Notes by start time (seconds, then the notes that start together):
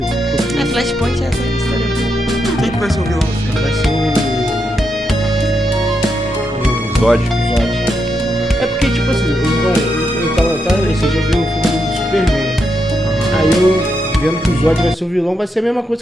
Already playing: A#1 C#3 F3 A#3 F4 F5
0.07 A#3 C#5, closed hi-hat
0.38 F4, snare, closed hi-hat
0.43 A#4
0.71 A#3, closed hi-hat
1.01 F1 F4 G#4, closed hi-hat
1.31 A#1 D#3 G3 A#3 G4, kick, closed hi-hat
1.63 A#3, closed hi-hat
1.95 A#3, snare, closed hi-hat
2.27 A#3, snare
2.44 snare
2.58 A#3 G5, high tom
2.73 F5, mid tom
2.89 D#2 A#3 D#5, mid tom
3.06 floor tom
3.21 G#1 C3 G#3 A#3 D#4, kick, crash
3.52 D#4, ride
3.56 A#4
3.84 G#4 F5, kick, ride
4.15 D#4, snare, ride
4.47 G#4, ride
4.78 D#4 D#5, kick, ride
5.09 G#1 C#3 F3 G#3 C#5, kick, ride
5.40 D#4, ride
5.71 F4 A#5, ride
5.87 C6
6.03 D#4 A#5, snare, ride
6.32 G#4 C6, ride
6.63 D#4 C#6, kick, ride
6.95 A#1 F3 A#3 F4, kick, ride
7.26 F4, ride
7.31 F5
7.56 A#3 D#5, kick, ride
7.87 F4 C#5, snare, ride
8.19 A#3, ride
8.50 F4, kick, ride
8.81 A#1 D#3 G3 A#3 G4 A#4, kick, ride
9.12 G4, ride
9.44 A#3 C#6, snare, ride
9.74 G4 D#6, snare, ride
10.06 A#3, ride
10.23 C#6
10.37 G4 D#6, kick, ride
10.69 G#1 C3 G#3 D#4, kick, ride
11.00 D#4 A#4, ride
11.33 G#4 F5, kick, ride
11.63 D#4, snare, ride
11.96 G#4, ride
12.27 D#4 D#5, kick, ride
12.58 G#1 C#3 F3 G#3 D#4 C#5, kick, ride
12.89 D#4, ride
13.20 F4 C6, snare, ride
13.50 D#4 C#6, snare, ride
13.80 D#6
13.85 G#4, ride
14.12 D#4 C#6, kick, ride
14.45 A#1 A#3 F4, kick, ride
14.76 F4 F5, ride